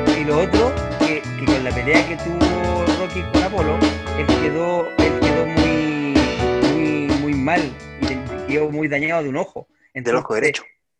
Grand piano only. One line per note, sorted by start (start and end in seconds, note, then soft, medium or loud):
0.00 0.11 B3 medium
0.00 0.11 D4 medium
0.00 0.11 A4 loud
0.30 0.44 B3 medium
0.30 0.44 D4 medium
0.30 0.44 A4 medium
0.54 1.08 D4 medium
0.54 1.08 E4 medium
0.54 1.08 G#4 medium
1.71 1.94 D5 medium
1.71 1.93 F#5 medium
1.95 2.17 E5 medium
1.95 2.17 G#5 medium
2.19 2.63 C#5 medium
2.19 2.63 E5 medium
2.41 2.95 A3 medium
2.41 2.95 C#4 medium
2.41 2.47 F#4 medium
2.48 2.99 G#4 medium
3.58 3.85 A3 medium
3.58 3.86 C#4 medium
3.58 3.86 G#4 medium
4.06 4.19 A3 medium
4.06 4.19 C#4 medium
4.06 4.19 G#4 medium
4.28 4.44 B3 medium
4.28 4.45 E4 medium
4.28 4.44 F#4 loud
4.98 5.14 B3 medium
4.98 5.15 E4 medium
4.98 5.15 F#4 loud
5.23 5.39 B3 medium
5.23 5.39 D4 loud
5.23 5.39 A4 loud
5.58 5.74 B3 loud
5.58 5.74 D4 loud
6.16 6.30 B3 medium
6.16 6.30 D4 medium
6.16 6.30 A4 medium
6.39 6.93 B3 medium
6.39 6.94 D4 medium
6.39 6.94 F#4 loud
8.04 8.17 D4 medium
8.04 8.18 E4 medium
8.04 8.18 G#4 medium
8.29 8.82 D4 medium
8.29 8.82 E4 medium
8.29 8.83 F#4 loud
9.44 9.66 E5 medium
9.66 9.89 G#5 medium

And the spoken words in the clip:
Y lo otro, que, que con la pelea que tuvo Rocky con Apolo, él quedó, él quedó muy, muy, muy mal y te- quedó muy dañado de un ojo. Del ojo Entonces, derecho.